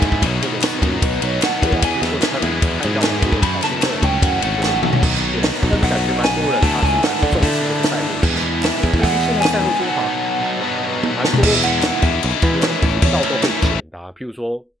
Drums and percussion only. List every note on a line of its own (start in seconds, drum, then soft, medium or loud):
0.02 kick medium
0.02 ride medium
0.12 kick medium
0.22 kick medium
0.22 ride medium
0.42 ride medium
0.62 snare loud
0.62 clap medium
0.62 ride loud
0.82 kick medium
0.82 ride medium
1.02 kick loud
1.02 ride loud
1.22 ride medium
1.42 snare loud
1.42 clap loud
1.42 ride medium
1.62 kick medium
1.62 ride medium
1.72 kick medium
1.82 kick loud
1.82 ride loud
2.03 snare soft
2.03 ride medium
2.22 snare loud
2.22 clap medium
2.22 ride medium
2.42 ride medium
2.62 kick loud
2.62 ride loud
2.83 ride medium
3.02 snare loud
3.02 clap medium
3.02 ride medium
3.22 kick medium
3.22 ride medium
3.32 kick medium
3.43 kick loud
3.43 ride medium
3.62 snare soft
3.62 clap medium
3.62 ride medium
3.82 snare loud
3.82 clap medium
3.82 ride medium
4.02 kick medium
4.02 ride medium
4.22 kick loud
4.22 ride loud
4.42 ride medium
4.63 snare medium
4.63 clap medium
4.83 mid tom medium
4.93 floor tom medium
5.03 kick loud
5.03 crash loud
5.14 snare soft
5.43 snare loud
5.43 open hi-hat medium
5.55 snare soft
5.63 kick medium
5.73 kick medium
5.83 kick medium
5.83 open hi-hat medium
6.23 snare loud
6.23 open hi-hat soft
6.62 kick loud
6.62 open hi-hat medium
6.83 kick medium
7.03 snare loud
7.03 open hi-hat medium
7.23 kick medium
7.33 kick medium
7.43 kick loud
7.43 open hi-hat medium
7.83 snare loud
7.83 open hi-hat medium
8.23 kick loud
8.23 crash medium
8.35 snare soft
8.63 snare loud
8.63 clap medium
8.63 open hi-hat medium
8.75 snare soft
8.83 kick medium
8.83 clap medium
8.94 kick medium
9.03 kick loud
9.03 open hi-hat medium
9.43 snare loud
9.43 clap medium
9.43 open hi-hat medium
11.03 high tom medium
11.25 snare medium
11.33 floor tom loud
11.43 kick loud
11.43 crash loud
11.43 crash medium
11.63 crash medium
11.82 snare loud
11.82 clap medium
11.82 crash medium
12.02 kick medium
12.02 crash medium
12.23 crash medium
12.42 kick medium
12.42 crash medium
12.62 snare loud
12.62 clap medium
12.62 crash medium
12.82 kick medium
12.82 crash medium
13.02 kick loud
13.02 crash medium
13.23 crash medium
13.42 snare loud
13.42 clap medium
13.42 crash medium
13.62 kick medium
13.62 crash medium